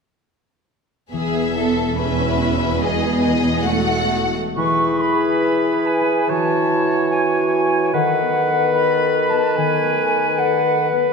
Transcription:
1.11 4.32 E1 soft
1.11 4.32 E2 soft
1.11 2.79 E3 soft
1.11 1.94 B3 soft
1.11 1.53 G#4 soft
1.11 1.94 E5 soft
1.56 2.39 E4 soft
1.56 2.00 A4 soft
1.98 2.81 C#4 soft
1.98 2.84 G#4 soft
1.98 2.79 B4 soft
1.98 2.79 E5 soft
2.40 2.84 E4 soft
2.80 4.55 E3 soft
2.80 3.66 B3 soft
2.80 3.66 G#4 soft
2.80 3.21 D#5 soft
3.21 4.11 D#4 soft
3.21 3.65 D#5 soft
3.63 4.36 A3 soft
3.63 4.37 F#4 soft
3.63 4.61 A4 soft
3.63 4.35 F#5 soft
4.12 4.61 D#4 soft
4.56 6.28 E3 soft
4.56 7.89 E3 soft
4.56 6.32 G#4 soft
4.56 6.31 B4 soft
4.56 4.97 C#6 medium
4.86 5.99 E4 soft
5.00 5.87 B5 soft
5.15 5.71 G#4 soft
5.44 7.96 E5 soft
5.72 6.32 G#4 soft
5.87 6.29 G#5 soft
6.01 7.96 E4 soft
6.28 7.96 E3 soft
6.28 7.94 F#4 soft
6.28 7.93 C#5 soft
6.28 7.11 A5 medium
6.57 7.65 C#4 soft
6.85 7.37 F#4 soft
7.10 7.96 C#5 soft
7.10 7.90 G#5 soft
7.39 11.12 F#4 soft
7.66 7.97 C#4 soft
7.92 9.56 D#3 soft
7.92 10.88 D#3 soft
7.92 11.12 A4 soft
7.92 11.12 B4 soft
7.92 8.75 F#5 soft
8.20 9.30 B3 soft
8.49 9.02 B4 soft
8.74 10.37 A4 soft
8.74 9.28 B5 medium
9.03 10.10 B4 soft
9.30 10.91 B3 soft
9.30 9.57 A5 soft
9.56 11.12 D#3 soft
9.56 10.37 G#5 medium
9.83 11.12 A3 soft
10.11 10.65 B4 soft
10.37 11.12 A4 soft
10.37 10.88 F#5 medium
10.66 11.12 B4 soft
10.93 11.12 B3 soft

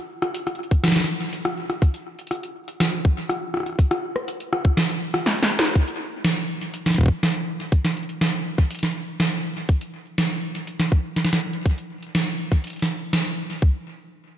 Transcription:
0.22 cross-stick medium
0.22 closed hi-hat soft
0.35 closed hi-hat medium
0.47 cross-stick medium
0.47 closed hi-hat soft
0.55 closed hi-hat soft
0.63 closed hi-hat soft
0.71 kick medium
0.71 closed hi-hat medium
0.84 cross-stick medium
0.84 snare loud
0.88 snare medium
0.88 closed hi-hat medium
0.92 snare medium
0.96 snare medium
0.96 closed hi-hat soft
1.00 snare soft
1.04 snare soft
1.21 closed hi-hat soft
1.33 closed hi-hat medium
1.45 cross-stick medium
1.45 closed hi-hat soft
1.70 cross-stick medium
1.70 closed hi-hat soft
1.82 kick loud
1.82 closed hi-hat medium
1.94 closed hi-hat medium
2.19 closed hi-hat soft
2.27 closed hi-hat soft
2.31 cross-stick medium
2.31 closed hi-hat medium
2.35 closed hi-hat soft
2.43 closed hi-hat soft
2.68 closed hi-hat medium
2.80 cross-stick medium
2.80 snare loud
2.80 closed hi-hat medium
3.05 kick loud
3.29 cross-stick medium
3.29 closed hi-hat medium
3.54 cross-stick medium
3.57 cross-stick soft
3.60 cross-stick soft
3.63 cross-stick soft
3.66 cross-stick soft
3.66 closed hi-hat soft
3.69 cross-stick soft
3.73 cross-stick soft
3.76 kick loud
3.76 cross-stick soft
3.76 closed hi-hat medium
3.91 cross-stick medium
3.91 closed hi-hat medium
4.16 cross-stick medium
4.28 closed hi-hat medium
4.40 closed hi-hat soft
4.53 cross-stick medium
4.65 kick medium
4.77 cross-stick medium
4.77 snare loud
4.77 closed hi-hat medium
4.89 closed hi-hat soft
5.14 cross-stick medium
5.14 closed hi-hat soft
5.26 snare medium
5.26 closed hi-hat medium
5.39 closed hi-hat soft
5.43 snare medium
5.59 snare loud
5.75 kick loud
5.75 closed hi-hat medium
5.88 closed hi-hat medium
6.25 snare loud
6.25 closed hi-hat medium
6.61 closed hi-hat medium
6.74 closed hi-hat medium
6.86 snare medium
6.90 snare soft
6.94 snare soft
6.98 kick soft
7.01 kick medium
7.03 kick medium
7.06 kick medium
7.08 kick medium
7.23 snare loud
7.23 closed hi-hat medium
7.60 closed hi-hat soft
7.72 kick loud
7.72 closed hi-hat medium
7.85 snare medium
7.85 closed hi-hat medium
7.91 closed hi-hat soft
7.97 closed hi-hat soft
8.03 closed hi-hat soft
8.09 closed hi-hat soft
8.21 snare loud
8.21 closed hi-hat medium
8.58 kick medium
8.58 closed hi-hat medium
8.71 closed hi-hat medium
8.75 closed hi-hat medium
8.79 closed hi-hat soft
8.83 snare medium
8.83 closed hi-hat soft
8.87 closed hi-hat soft
8.91 closed hi-hat soft
9.20 snare loud
9.20 closed hi-hat medium
9.57 closed hi-hat soft
9.69 kick loud
9.69 closed hi-hat medium
9.81 closed hi-hat medium
10.18 snare loud
10.18 closed hi-hat medium
10.55 closed hi-hat soft
10.67 closed hi-hat medium
10.80 snare medium
10.92 kick loud
11.16 snare medium
11.16 closed hi-hat medium
11.25 snare medium
11.29 closed hi-hat soft
11.33 snare medium
11.53 closed hi-hat soft
11.66 kick loud
11.66 closed hi-hat medium
11.78 closed hi-hat soft
12.03 closed hi-hat soft
12.15 snare loud
12.15 closed hi-hat medium
12.52 kick medium
12.52 closed hi-hat soft
12.64 closed hi-hat medium
12.67 closed hi-hat medium
12.70 closed hi-hat soft
12.73 closed hi-hat soft
12.76 closed hi-hat soft
12.79 snare medium
12.79 closed hi-hat soft
12.82 closed hi-hat soft
12.84 closed hi-hat soft
13.13 snare loud
13.13 closed hi-hat medium
13.25 closed hi-hat soft
13.50 closed hi-hat soft
13.53 closed hi-hat soft
13.56 closed hi-hat soft
13.59 kick loud
13.59 closed hi-hat soft
13.68 closed hi-hat soft
13.71 closed hi-hat soft

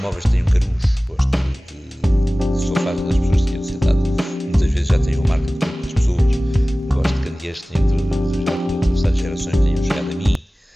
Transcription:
0.12 muted fingered electric bass stroke soft
0.12 closed hi-hat medium
0.25 1.15 A#1 medium
0.25 kick medium
0.25 closed hi-hat medium
0.47 kick loud
0.47 closed hi-hat medium
0.62 closed hi-hat loud
0.82 kick medium
0.82 closed hi-hat medium
0.97 closed hi-hat medium
1.19 1.51 C2 medium
1.19 closed hi-hat soft
1.33 cross-stick medium
1.33 snare loud
1.33 closed hi-hat medium
1.54 closed hi-hat medium
1.68 closed hi-hat medium
1.91 closed hi-hat medium
2.03 2.67 G1 loud
2.03 2.37 F3 medium
2.03 2.37 C4 medium
2.03 2.37 D4 medium
2.03 2.37 G4 loud
2.03 kick loud
2.03 closed hi-hat medium
2.27 closed hi-hat medium
2.39 2.73 F3 medium
2.39 2.73 C4 medium
2.39 2.73 D4 medium
2.39 2.73 G4 loud
2.39 closed hi-hat medium
2.62 closed hi-hat medium
2.75 3.76 F3 medium
2.75 3.76 C4 medium
2.75 3.76 D4 medium
2.75 3.76 G4 medium
2.75 cross-stick medium
2.75 snare loud
2.75 closed hi-hat loud
2.98 muted fingered electric bass stroke soft
2.98 closed hi-hat medium
3.11 3.43 F1 medium
3.11 kick medium
3.11 closed hi-hat medium
3.33 kick loud
3.33 closed hi-hat medium
3.47 closed hi-hat loud
3.68 muted fingered electric bass stroke soft
3.68 closed hi-hat medium
3.82 4.14 G1 medium
3.82 4.67 F3 loud
3.82 4.67 C4 medium
3.82 4.67 D4 medium
3.82 4.67 G4 loud
3.82 kick medium
3.82 closed hi-hat medium
4.05 closed hi-hat medium
4.18 cross-stick medium
4.18 snare loud
4.18 closed hi-hat medium
4.40 closed hi-hat medium
4.54 4.86 C#2 medium
4.54 kick loud
4.54 closed hi-hat medium
4.77 closed hi-hat medium
4.90 5.53 C2 loud
4.90 6.07 D#3 medium
4.90 6.07 A#3 medium
4.90 6.07 C4 medium
4.90 6.07 G4 loud
4.90 kick loud
4.90 closed hi-hat medium
5.13 closed hi-hat medium
5.25 kick medium
5.25 snare soft
5.25 closed hi-hat medium
5.48 closed hi-hat medium
5.61 cross-stick medium
5.61 snare loud
5.61 closed hi-hat loud
5.83 muted fingered electric bass stroke soft
5.83 closed hi-hat medium
5.96 6.86 A#1 medium
5.96 kick medium
5.96 closed hi-hat medium
6.19 7.32 D#3 medium
6.19 7.32 A#3 medium
6.19 7.32 C4 medium
6.19 7.32 G4 medium
6.19 kick loud
6.19 closed hi-hat medium
6.33 closed hi-hat loud
6.54 kick medium
6.54 closed hi-hat medium
6.68 closed hi-hat medium
6.90 7.22 C2 medium
6.90 closed hi-hat soft
7.04 cross-stick medium
7.04 snare loud
7.04 closed hi-hat medium
7.26 closed hi-hat medium
7.40 closed hi-hat medium
7.63 closed hi-hat medium
7.75 8.39 G1 loud
7.75 8.09 F3 medium
7.75 8.09 C4 medium
7.75 8.09 D4 medium
7.75 8.09 G4 loud
7.75 kick loud
7.75 closed hi-hat medium
7.98 closed hi-hat medium
8.11 8.44 F3 medium
8.11 8.45 C4 medium
8.11 8.45 D4 medium
8.11 8.45 G4 loud
8.11 closed hi-hat medium
8.33 closed hi-hat medium
8.46 9.47 F3 loud
8.46 9.47 C4 medium
8.46 9.47 D4 medium
8.46 9.47 G4 loud
8.46 cross-stick medium
8.46 snare loud
8.46 closed hi-hat loud
8.69 muted fingered electric bass stroke soft
8.69 closed hi-hat medium
8.82 9.14 F1 medium
8.82 kick medium
8.82 closed hi-hat medium
9.04 kick loud
9.04 closed hi-hat medium
9.19 closed hi-hat loud
9.40 muted fingered electric bass stroke soft
9.40 closed hi-hat medium
9.53 9.85 G1 medium
9.53 10.35 F3 loud
9.53 10.35 C4 medium
9.53 10.35 D4 medium
9.53 10.35 G4 loud
9.53 kick loud
9.53 closed hi-hat medium
9.76 closed hi-hat soft
9.90 cross-stick medium
9.90 snare loud
9.90 closed hi-hat medium
10.12 closed hi-hat medium
10.25 10.35 C#2 medium
10.25 kick loud
10.25 closed hi-hat medium

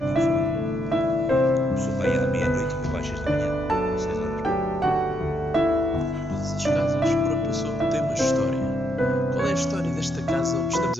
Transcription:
0.00 2.39 G1 medium
0.00 1.70 G2 soft
0.00 0.40 C3 soft
0.00 0.15 D4 medium
0.00 0.16 E4 medium
0.00 0.17 D5 medium
0.00 0.16 E5 medium
0.16 0.78 E3 soft
0.16 0.89 E4 medium
0.16 0.90 E5 medium
0.55 1.16 A3 soft
0.92 1.54 E3 soft
0.92 1.28 E4 medium
0.92 1.30 E5 medium
1.29 1.90 C3 soft
1.29 2.01 C4 medium
1.29 2.04 C5 medium
1.70 2.29 G2 soft
2.04 2.43 C3 soft
2.04 2.40 B3 medium
2.04 2.40 B4 medium
2.42 5.89 G1 medium
2.42 3.23 B3 medium
2.42 3.27 B4 medium
2.84 3.54 D2 soft
3.26 3.95 D3 soft
3.26 3.67 D4 medium
3.26 3.70 D5 medium
3.70 4.32 F#3 soft
3.70 4.43 A4 medium
3.70 4.46 A5 loud
4.09 4.69 A3 soft
4.45 5.06 F#3 soft
4.45 4.81 G4 medium
4.45 4.83 G5 medium
4.82 5.43 D3 soft
4.82 5.53 F#4 medium
4.82 5.56 F#5 medium
5.21 5.78 D2 soft
5.54 5.93 D3 soft
5.54 6.63 E4 medium
5.54 6.66 E5 medium
5.94 9.36 G1 medium
6.31 6.90 G2 soft
6.65 7.27 C3 soft
6.65 7.01 D4 medium
6.65 7.04 D5 medium
7.02 7.66 E3 soft
7.02 7.77 E4 medium
7.02 7.79 E5 medium
7.42 8.05 A3 soft
7.80 8.44 E3 soft
7.80 8.18 E4 medium
7.80 8.20 E5 medium
8.19 8.84 C3 soft
8.19 8.95 C4 medium
8.19 8.99 C5 medium
8.61 9.24 G2 soft
8.98 9.40 C3 soft
8.98 9.37 B3 medium
8.98 9.39 B4 medium
9.39 10.94 E2 soft
9.39 10.25 C#4 medium
9.39 10.29 C#5 medium
9.83 10.57 B2 soft
10.28 10.94 E3 soft
10.28 10.71 E4 medium
10.28 10.74 E5 medium
10.73 10.94 F#3 soft
10.73 10.94 B4 medium
10.73 10.94 B5 medium

